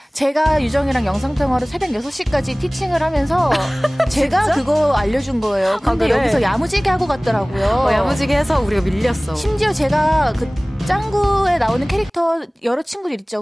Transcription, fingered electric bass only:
0.46 D2
1.36 D2
2.27 C2
3.16 C2
3.39 C3
4.07 G1
4.97 G1
5.87 B1
6.76 B1
6.98 B2
7.66 D2
8.33 D2
8.56 D2
8.78 D2
9.45 C2
10.13 C2
10.35 C3
10.57 C2
11.23 G1
11.91 G1

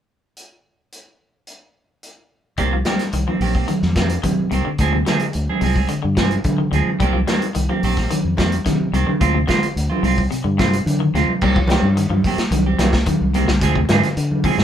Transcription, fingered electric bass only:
2.58 C2
3.13 C2
3.40 A#1
3.83 F2
4.24 C3
4.52 C2
4.79 D2
5.35 D2
5.62 C2
6.04 G2
6.45 D3
6.72 D2
7.00 C2
7.56 C2
7.83 A#1
8.25 F2
8.66 C3
8.93 C2
9.21 D2
9.76 D2
10.03 C2
10.44 G2
10.86 D3
11.14 D2
11.42 C2
11.82 G2
12.10 G2
12.38 muted fingered electric bass stroke
12.51 C2
12.79 C2
13.21 C2
13.48 C2
13.62 D2
13.89 G#2
14.17 D3
14.58 G#2

